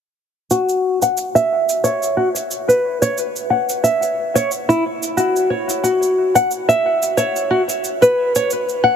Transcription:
0.51 nylon-string guitar F#4, cabasa
0.69 cabasa
1.02 nylon-string guitar F#5, cabasa
1.17 cabasa
1.35 nylon-string guitar E5, cabasa
1.69 cabasa
1.84 nylon-string guitar C#5, cabasa
2.03 cabasa
2.17 nylon-string guitar F#4
2.36 cabasa
2.51 cabasa
2.68 nylon-string guitar B4, cabasa
3.02 nylon-string guitar C#5, cabasa
3.18 cabasa
3.36 cabasa
3.50 nylon-string guitar F#5
3.69 cabasa
3.84 nylon-string guitar E5, cabasa
4.03 cabasa
4.35 nylon-string guitar C#5, cabasa
4.51 cabasa
4.69 nylon-string guitar E4, cabasa
5.03 cabasa
5.17 nylon-string guitar F#4, cabasa
5.36 cabasa
5.50 nylon-string guitar C#5
5.69 cabasa
5.83 nylon-string guitar F#4, cabasa
6.03 cabasa
6.35 nylon-string guitar F#5, cabasa
6.51 cabasa
6.69 nylon-string guitar E5, cabasa
7.03 cabasa
7.17 nylon-string guitar C#5, cabasa
7.36 cabasa
7.51 nylon-string guitar F#4
7.69 cabasa
7.84 cabasa
8.02 nylon-string guitar B4, cabasa
8.35 nylon-string guitar C#5, cabasa
8.50 cabasa
8.69 cabasa
8.84 nylon-string guitar F#5

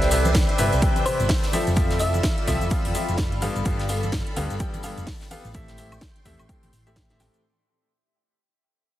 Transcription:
Already playing: fingered electric bass C2, ambient pad A4 D5 G5, string machine B4 C5 E5
0.02 snare, closed hi-hat, tambourine
0.11 grand piano C3 C4 G4 B4 E5, open hi-hat, tambourine, shaker
0.25 closed hi-hat, tambourine, high conga, shaker
0.35 kick, snare, closed hi-hat, tambourine, shaker
0.49 closed hi-hat, tambourine
0.56 fingered electric bass G1, grand piano C3 C4 G4 B4 E5, ambient pad B5, open hi-hat, tambourine, shaker
0.72 fingered electric bass C2, closed hi-hat, tambourine, shaker
0.82 grand piano C3 C4 G4 B4 G5, kick, closed hi-hat, tambourine, shaker
0.96 closed hi-hat, tambourine, high conga
1.06 grand piano C3 C4 G4 B4 E5, synth pluck C5, open hi-hat, tambourine, shaker
1.20 fingered electric bass G1, closed hi-hat, tambourine, shaker
1.29 kick, snare, closed hi-hat, open hi-hat, tambourine, shaker
1.43 snare, closed hi-hat, tambourine
1.52 grand piano F3 C4 F4 A4 E5, string machine F4 A4 E6, open hi-hat, tambourine, high conga, shaker
1.67 fingered electric bass F1, closed hi-hat, tambourine, shaker
1.76 grand piano F3 C4 F4 A4 E5, kick, closed hi-hat, tambourine, shaker
1.90 snare, closed hi-hat, tambourine
1.99 grand piano F3 C4 F4 A4 E5, synth pluck E5, open hi-hat, tambourine, shaker
2.13 closed hi-hat, tambourine, high conga, shaker
2.23 kick, snare, closed hi-hat, tambourine, shaker
2.38 closed hi-hat, tambourine
2.47 fingered electric bass C2, grand piano F3 C4 F4 A4 E5, kick, snare, open hi-hat, tambourine, high conga, shaker
2.61 fingered electric bass F1, closed hi-hat, tambourine, shaker
2.70 grand piano F3 C4 F4 A4 F5, kick, closed hi-hat, tambourine, shaker
2.85 fingered electric bass F1, closed hi-hat, open hi-hat, tambourine, high conga
2.94 grand piano F3 C4 F4 A4 E5, open hi-hat, tambourine, shaker
3.08 fingered electric bass F1, closed hi-hat, tambourine, shaker
3.18 kick, snare, closed hi-hat, tambourine, shaker
3.32 fingered electric bass G1, closed hi-hat, tambourine
3.41 grand piano G2 B3 G4 A4 F5, string machine B5, open hi-hat, tambourine, high conga, shaker
3.56 fingered electric bass G1, closed hi-hat, tambourine, shaker
3.65 fingered electric bass G1, grand piano G2 B3 G4 A4 F5, kick, closed hi-hat, tambourine, shaker
3.79 snare, closed hi-hat, tambourine
3.88 grand piano G2 B3 G4 A4 F5, open hi-hat, tambourine, shaker
4.03 closed hi-hat, tambourine, high conga, shaker
4.12 kick, snare, closed hi-hat, tambourine, shaker
4.26 closed hi-hat, tambourine
4.36 fingered electric bass D2, grand piano G2 B3 G4 A4 F5, open hi-hat, tambourine, shaker
4.50 fingered electric bass G1, closed hi-hat, tambourine, shaker
4.60 grand piano G2 B3 G4 A4 G5, kick, closed hi-hat, tambourine, shaker
4.74 closed hi-hat, tambourine, high conga
4.83 grand piano G2 B3 G4 A4 F5, open hi-hat, tambourine, shaker
4.98 fingered electric bass F1, closed hi-hat, tambourine, shaker
5.07 kick, snare, closed hi-hat, open hi-hat, tambourine, shaker
5.21 snare, closed hi-hat, tambourine
5.31 grand piano B3 G4 A4 F5, open hi-hat, tambourine, high conga, shaker
5.45 fingered electric bass A1, closed hi-hat, tambourine, shaker
5.54 grand piano A2 C4 G4 A4 E5, string machine G5 C6, kick, closed hi-hat, tambourine, shaker
5.68 snare, closed hi-hat, tambourine
5.77 grand piano A2 C4 G4 A4 E5, open hi-hat, tambourine, shaker
5.92 closed hi-hat, tambourine, high conga, high woodblock, shaker
6.01 kick, snare, closed hi-hat, tambourine, shaker
6.15 closed hi-hat, tambourine
6.21 ambient pad C6
6.25 fingered electric bass E2, grand piano A2 C4 G4 A4 E5, kick, snare, open hi-hat, tambourine, high conga, shaker
6.39 fingered electric bass A1, closed hi-hat, tambourine, high woodblock, shaker
6.49 grand piano A2 C4 G4 A4 G5, kick, closed hi-hat, tambourine, shaker
6.63 fingered electric bass A1, closed hi-hat, open hi-hat, tambourine, high conga
6.73 fingered electric bass A1, open hi-hat, tambourine, shaker
6.87 grand piano A2 C4 G4 A4 E5, closed hi-hat, tambourine, shaker
6.96 kick, snare, closed hi-hat, tambourine, shaker
7.10 grand piano A2 C4 G4 A4 E5, snare, closed hi-hat, tambourine
7.20 grand piano A2 C4 G4 A4 G5, snare, open hi-hat, tambourine, high conga, shaker
7.34 closed hi-hat, tambourine, shaker

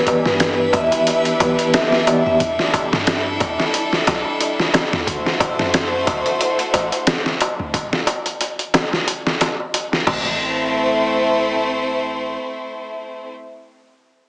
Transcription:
Already playing: tine electric piano E3 B3 G4 D5, violin section G3 D4 E4 B4, synth texture E4 E5, vibraphone B4
0.07 kick, closed hi-hat, darbuka tek
0.26 808-style bass G2, vibraphone B4, snare, darbuka tek
0.40 snare, closed hi-hat, darbuka tek
0.59 darbuka tek
0.73 808-style bass E2, vibraphone E5, kick, closed hi-hat, darbuka tek
0.92 closed hi-hat, darbuka tek
1.07 closed hi-hat, darbuka tek
1.25 closed hi-hat, darbuka tek
1.40 808-style bass B1, tine electric piano E3 B3 G4 B4, closed hi-hat, darbuka tek
1.59 closed hi-hat, darbuka tek
1.74 vibraphone E5, snare, closed hi-hat, darbuka tek
1.92 snare, darbuka tek
2.07 tine electric piano E3 B3 G4 D5, closed hi-hat, darbuka tek
2.26 808-style bass E2, vibraphone E5, darbuka tek
2.40 808-style bass E2, violin section A4, kick, closed hi-hat, darbuka tek
2.59 snare, darbuka tek
2.74 kick, closed hi-hat, darbuka tek
2.93 808-style bass G2, snare, darbuka tek
3.07 snare, closed hi-hat, darbuka tek
3.26 darbuka tek
3.40 808-style bass E2, kick, closed hi-hat, darbuka tek
3.58 snare, darbuka tek
3.74 closed hi-hat, darbuka tek
3.93 snare, darbuka tek
4.07 808-style bass B1, snare, closed hi-hat, darbuka tek
4.25 darbuka tek
4.41 closed hi-hat, darbuka tek
4.59 snare, darbuka tek
4.74 snare, closed hi-hat, darbuka tek
4.91 808-style bass E2, snare, darbuka tek
5.07 808-style bass D2, violin section A3 F#4 C5, kick, closed hi-hat, darbuka tek
5.26 snare, darbuka tek
5.40 kick, closed hi-hat, darbuka tek
5.59 808-style bass F#2, snare, darbuka tek
5.74 snare, closed hi-hat, darbuka tek
5.93 darbuka tek
6.07 808-style bass D2, kick, closed hi-hat, darbuka tek
6.26 closed hi-hat, darbuka tek
6.41 closed hi-hat, darbuka tek
6.59 closed hi-hat, darbuka tek
6.74 808-style bass A1, closed hi-hat, darbuka tek
6.92 closed hi-hat, darbuka tek
7.07 snare, closed hi-hat, darbuka tek
7.26 snare, darbuka tek
7.41 closed hi-hat, darbuka tek
7.59 808-style bass D2, darbuka tek
7.74 kick, closed hi-hat, darbuka tek
7.92 snare, darbuka tek
8.07 closed hi-hat, darbuka tek
8.26 closed hi-hat, darbuka tek
8.41 closed hi-hat, darbuka tek
8.59 closed hi-hat, darbuka tek
8.74 snare, closed hi-hat, darbuka tek
8.91 snare, darbuka tek
9.07 closed hi-hat, darbuka tek
9.26 snare, darbuka tek
9.41 snare, closed hi-hat, darbuka tek
9.60 darbuka tek
9.74 closed hi-hat, darbuka tek
9.92 snare, darbuka tek
10.07 808-style bass A1, violin section A3 C4 E4 C5, kick, crash, darbuka tek
10.26 darbuka tek

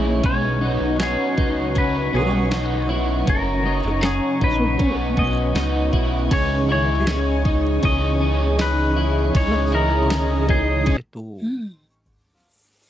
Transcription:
Already playing: analog synth bass A#1, overdriven electric guitar E3 C#4 D#4 G#4, clean electric guitar E4, analog synth pad G#4 C#5 G#5 C#6
0.22 analog synth bass B1, overdriven electric guitar B2 F#3 C#4 D#4 F#4, clean electric guitar C#4 C#5, analog synth pad B4 F#5 C#6, kick, closed hi-hat
0.61 clean electric guitar D#4
0.81 analog synth bass B1
0.98 overdriven electric guitar F#3 C#4 D#4, clean electric guitar C#4, snare, closed hi-hat
1.03 overdriven electric guitar F#4, clean electric guitar G#4
1.37 analog synth bass C#2, clean electric guitar D#4, kick
1.73 overdriven electric guitar F#3 C#4 D#4, clean electric guitar C#4, kick, closed hi-hat
1.78 overdriven electric guitar F#4, clean electric guitar B4
2.13 analog synth bass B1, clean electric guitar C#4 G#4
2.49 overdriven electric guitar F#3 C#4 D#4, clean electric guitar D#4, snare, closed hi-hat
2.54 overdriven electric guitar F#4
2.89 clean electric guitar E4
3.24 analog synth bass F#1, overdriven electric guitar F#2 C#3 F#3, clean electric guitar C#4, analog synth pad A#5, kick, closed hi-hat
3.28 overdriven electric guitar C#4 F#4, clean electric guitar A#4, analog synth pad C#5
3.65 clean electric guitar D#4
3.84 analog synth bass F#1
4.03 clean electric guitar C#4 G#4, snare, closed hi-hat
4.41 analog synth bass A#1, clean electric guitar D#4 B4, kick
4.77 analog synth bass B1, overdriven electric guitar F#3 B3 C#4, clean electric guitar C#4, analog synth pad B4 D#5 F#5, kick, closed hi-hat
4.82 overdriven electric guitar F#4
5.17 analog synth bass B1, clean electric guitar C#4 D#5, kick
5.53 analog synth bass C#2, overdriven electric guitar F#3 B3 C#4, clean electric guitar D#4, snare, closed hi-hat
5.58 overdriven electric guitar F#4
5.93 analog synth bass B1, clean electric guitar E4, kick
6.30 analog synth bass C#2, overdriven electric guitar C#3 E3 C#4 D#4 G#4, clean electric guitar C#4 C#5, analog synth pad G#4 C#5 D#5 C#6, kick, ride
6.68 overdriven electric guitar D#4 G#4, clean electric guitar E4
6.72 overdriven electric guitar C#4, clean electric guitar C#5
7.07 clean electric guitar C#4, snare, ride, tambourine
7.45 clean electric guitar D#4, kick
7.81 analog synth bass C#2, overdriven electric guitar C#3 E3, clean electric guitar C#4, kick, ride
7.85 overdriven electric guitar C#4 D#4 G#4, clean electric guitar D#5
8.20 clean electric guitar C#4
8.59 clean electric guitar D#4 B4, snare, ride, tambourine
8.96 clean electric guitar E4
9.33 analog synth bass C#2, overdriven electric guitar C#3 E3, clean electric guitar C#4 C#5, analog synth pad D#6, kick, ride
9.37 overdriven electric guitar C#4 D#4 G#4
9.72 clean electric guitar E4 A#4
10.10 clean electric guitar C#4, snare, ride, tambourine
10.48 clean electric guitar D#4 G#4, kick
10.84 overdriven electric guitar C#3 E3, clean electric guitar C#4, kick, ride
10.88 overdriven electric guitar C#4 D#4 G#4

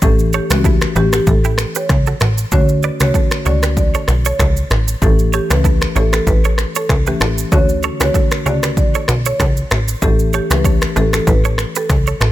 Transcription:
0.02 analog synth bass A1, marimba E3 A3 C#4 G4 A4, kick, shaker
0.19 shaker
0.33 marimba G4, clean electric guitar A4 C#5, shaker
0.50 analog synth bass C#2, marimba E3 A3 C#4 F#4 G4, clean electric guitar G4 B4, finger snap, cross-stick, shaker
0.64 clean electric guitar E4 A4, kick, shaker
0.81 finger snap, cross-stick, shaker
0.96 analog synth bass A1, marimba E3 A3 C#4 G4, clean electric guitar G4 B4, shaker
1.13 clean electric guitar F#4 A4, marimba G4, finger snap, cross-stick, shaker
1.27 analog synth bass A1, marimba A4, kick, shaker
1.44 clean electric guitar E4 G4, shaker
1.58 finger snap, cross-stick, shaker
1.75 clean electric guitar G4 B4, marimba C#5, shaker
1.89 analog synth bass C#2, finger snap, kick, cross-stick, shaker
2.06 clean electric guitar F#4 A4, shaker
2.20 analog synth bass A1, clean electric guitar F#4 A4, finger snap, cross-stick, shaker
2.38 shaker
2.52 analog synth bass D2, marimba D3 A3 C#4 F#4 C#5, kick, shaker
2.69 shaker
2.83 clean electric guitar B4 D5, shaker
3.00 analog synth bass C#2, marimba D3 A3 C#4 F#4 C#5, clean electric guitar G4 B4, finger snap, cross-stick, shaker
3.14 clean electric guitar F#4 A4, kick, shaker
3.31 finger snap, cross-stick, shaker
3.45 analog synth bass C#2, marimba D3 A3 C#4 F#4 D5, clean electric guitar A4 C#5, shaker
3.63 clean electric guitar G4 B4, finger snap, cross-stick, shaker
3.77 marimba D5, kick, shaker
3.94 clean electric guitar A4 C#5, shaker
4.08 analog synth bass B1, finger snap, cross-stick, shaker
4.25 clean electric guitar A4 C#5, marimba C#5, shaker
4.39 analog synth bass C#2, clean electric guitar F#4 A4, finger snap, kick, cross-stick, shaker
4.57 shaker
4.71 analog synth bass A1, finger snap, cross-stick, shaker
4.88 shaker
5.02 analog synth bass A1, marimba E3 A3 C#4 G4 A4, kick, shaker
5.19 shaker
5.33 marimba G4, clean electric guitar A4 C#5, shaker
5.50 analog synth bass C#2, marimba E3 A3 C#4 G4 B4, clean electric guitar G4 B4, finger snap, cross-stick, shaker
5.64 clean electric guitar E4 A4, kick, shaker
5.81 finger snap, cross-stick, shaker
5.95 analog synth bass A1, marimba E3 A3 C#4 G4 A4, clean electric guitar A4 C#5, shaker
6.13 clean electric guitar G4 B4, marimba A4, finger snap, cross-stick, shaker
6.27 analog synth bass A1, marimba B4, kick, shaker
6.44 clean electric guitar A4 C#5, shaker
6.58 finger snap, cross-stick, shaker
6.75 marimba A4, clean electric guitar A4 C#5, shaker
6.89 analog synth bass C#2, finger snap, kick, cross-stick, shaker
7.07 marimba E3 A3 C#4 G4, clean electric guitar G4 B4, shaker
7.21 analog synth bass A1, clean electric guitar F#4 A4, finger snap, cross-stick, shaker
7.38 shaker
7.52 analog synth bass D2, marimba D3 A3 C#4 F#4 C#5, kick, shaker
7.69 shaker
7.83 clean electric guitar A4 C#5, shaker
8.00 analog synth bass C#2, marimba D3 A3 C#4 F#4 C#5, clean electric guitar G4 B4, finger snap, cross-stick, shaker
8.14 clean electric guitar F#4 A4, kick, shaker
8.31 finger snap, cross-stick, shaker
8.46 analog synth bass C#2, marimba D3 A3 C#4 F#4 D5, clean electric guitar A4 C#5, shaker
8.63 clean electric guitar G4 B4, finger snap, cross-stick, shaker
8.77 marimba D5, kick, shaker
8.95 clean electric guitar A4 C#5, shaker
9.08 analog synth bass B1, finger snap, cross-stick, shaker
9.26 clean electric guitar A4 C#5, marimba C#5, shaker
9.40 analog synth bass C#2, clean electric guitar F#4 A4, finger snap, kick, cross-stick, shaker
9.57 shaker
9.71 analog synth bass A1, finger snap, cross-stick, shaker
9.88 shaker
10.02 analog synth bass A1, marimba E3 A3 C#4 G4 A4, kick, shaker
10.19 shaker
10.33 marimba G4, clean electric guitar A4 C#5, shaker
10.51 analog synth bass C#2, marimba E3 A3 C#4 G4 B4, clean electric guitar G4 B4, finger snap, cross-stick, shaker
10.64 clean electric guitar A4 C#5, kick, shaker
10.82 finger snap, cross-stick, shaker
10.96 analog synth bass A1, marimba E3 A3 C#4 G4 A4, clean electric guitar G4 B4, shaker
11.13 clean electric guitar F#4 A4, marimba A4, finger snap, cross-stick, shaker
11.27 analog synth bass A1, marimba B4, kick, shaker
11.45 clean electric guitar A4 C#5, shaker
11.58 finger snap, cross-stick, shaker
11.76 clean electric guitar G4 B4, marimba A4, shaker
11.90 analog synth bass C#2, finger snap, kick, cross-stick, shaker
12.07 clean electric guitar A4 C#5, shaker
12.21 analog synth bass A1, clean electric guitar F#4 A4, finger snap, cross-stick, shaker

